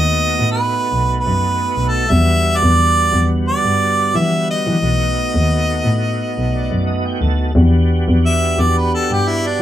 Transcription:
Already playing: D#2 A3 B3 D#4 F#4 D#5
0.40 A2
0.51 B4
0.92 B1
1.20 B4
1.27 F#2
1.76 B1
1.89 A4
2.09 E2 D3 G3 B3 F#4 E5
2.57 D5
2.63 E2
3.13 E2
3.48 D5
3.65 G2
4.14 E3 E5
4.51 D#5
4.67 E3
4.82 B1 A3 B3 D#4 F#4
5.35 D#2
5.85 A2
6.37 B1
6.53 D5
6.71 F#2
6.87 D#5
7.06 G5
7.21 D2 A5
7.55 E2 B3 D4 F#4 G4
8.08 E2
8.26 E5
8.58 E2 D5
8.78 B4
8.95 A4
9.10 G2 G4
9.28 E4
9.47 D4

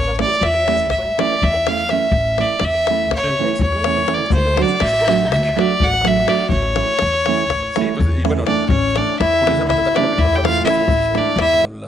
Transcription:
Already playing: A1 C#5
0.19 E3 A3 C#4 E4 D5, davul high
0.41 E2 E5, davul high
0.54 davul high
0.67 E3 A3 C#4 E4, davul high
0.90 A1 E5, davul high, davul low
1.18 E3 A3 C#4 E4 D5, davul high
1.30 davul high
1.42 E2 E5, davul low
1.54 davul high
1.66 E3 A3 C#4 E4 F5, davul high
1.77 davul high
1.89 E3 A3 C#4 E4 E5, davul high
2.11 A1, davul low
2.38 E3 A3 C#4 E4 D5, davul high
2.60 E2, davul high
2.65 E5
2.74 davul high
2.87 E3 A3 C#4 E4, davul high
3.11 A1 C#5, davul high, davul low
3.39 E3 A3 C#4 E4
3.48 davul high
3.59 E2 C#5, davul low
3.72 davul high
3.84 E3 A3 C#4 E4, davul high
3.97 davul high
4.07 E3 A3 C#4 E4, davul high
4.14 D5
4.30 D2 C5, davul low
4.57 F#3 A3 D4 F#4, davul high
4.62 D5
4.80 A1 E5, davul high
4.93 davul high
5.08 F#3 A3 D4 F#4, davul high
5.32 D2 E5, davul high, davul low
5.56 F#3 A3 D4 F#4, davul high
5.61 D5
5.71 davul high
5.80 A1 F#5, davul low
5.93 davul high
6.03 F#3 A3 D4 F#4 E5, davul high
6.16 davul high
6.26 F#3 A3 D4 F#4 D5, davul high
6.49 A1 C#5, davul low
6.62 davul high
6.74 E3 A3 C#4 E4, davul high
6.88 davul high
6.99 E2, davul high
7.13 davul high
7.26 E3 A3 C#4 E4, davul high
7.37 davul high
7.50 A1, davul high, davul low
7.62 davul high
7.76 E3 A3 C#4 E4, davul high
7.99 E2, davul low
8.24 E3 A3 C#4 E4, davul high
8.37 davul high
8.46 E3 A3 C#4 D4 E4 D5, davul high
8.69 A1 C#4 C#5, davul low
8.96 E3 A3 C#4 D4 E4 D5, davul high
9.19 E2 E4 E5, davul high
9.33 davul high
9.46 E3 A3 C#4 E4, davul high
9.68 A1 E4 E5, davul high, davul low
9.96 E3 A3 C#4 D4 E4 D5, davul high
10.09 davul high
10.18 E2 E4 E5, davul low
10.33 G5, davul high
10.38 G4
10.43 E3 A3 C#4 E4 F4 F5, davul high
10.57 davul high
10.64 E3 A3 C#4 E4 E5, davul high
10.70 E4
10.88 A1, davul low
11.13 E3 A3 C#4 E4, davul high
11.17 D4 D5
11.36 E2, davul high
11.40 E4 E5
11.53 davul high

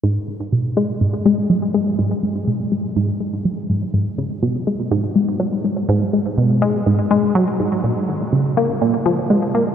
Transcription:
0.04 G#2
0.28 C#3
0.52 B2
0.77 G#3
1.01 G#2
1.26 G#3
1.50 F#3
1.74 G#3
1.99 G#2
2.23 G#3
2.47 B2
2.72 G#3
2.96 G#2
3.20 G#3
3.45 F#3
3.69 G#2
3.94 G#2
4.18 C#3
4.43 B2
4.67 G#3
4.91 G#2
5.16 G#3
5.40 F#3
5.64 G#3
5.89 G#2
6.13 G#3
6.38 B2
6.62 G#3
6.86 G#2
7.11 G#3
7.35 F#3
7.60 G#2
7.84 A#2
8.09 D#3
8.33 C#3
8.57 A#3
8.82 A#2
9.06 F3
9.30 G#3
9.55 A#3

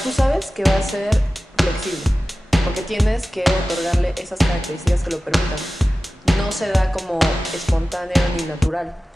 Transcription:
0.19 kick, closed hi-hat
0.42 closed hi-hat
0.65 kick, snare, closed hi-hat
0.89 closed hi-hat
1.12 kick, closed hi-hat
1.36 closed hi-hat
1.59 kick, snare, clap, closed hi-hat
1.82 open hi-hat
2.06 kick, closed hi-hat
2.29 closed hi-hat
2.53 kick, snare, closed hi-hat
2.76 closed hi-hat
3.00 kick, closed hi-hat
3.23 closed hi-hat
3.47 kick, snare, clap, closed hi-hat
3.70 open hi-hat
3.93 kick, closed hi-hat
4.17 closed hi-hat
4.40 kick, snare, closed hi-hat
4.64 closed hi-hat
4.87 kick, closed hi-hat
5.11 closed hi-hat
5.34 kick, snare, clap, closed hi-hat
5.57 open hi-hat
5.81 kick, closed hi-hat
6.04 closed hi-hat
6.28 kick, snare, closed hi-hat
6.51 closed hi-hat
6.75 kick, closed hi-hat
6.98 closed hi-hat
7.22 kick, snare, clap, closed hi-hat
7.45 open hi-hat
7.69 kick, closed hi-hat
7.92 closed hi-hat
8.15 kick, snare, closed hi-hat
8.39 closed hi-hat
8.62 kick, closed hi-hat, high tom

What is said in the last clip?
tú sabes que va a ser flexible porque tienes que otorgarle esas características que lo permitan. No se da como espontáneo ni natural.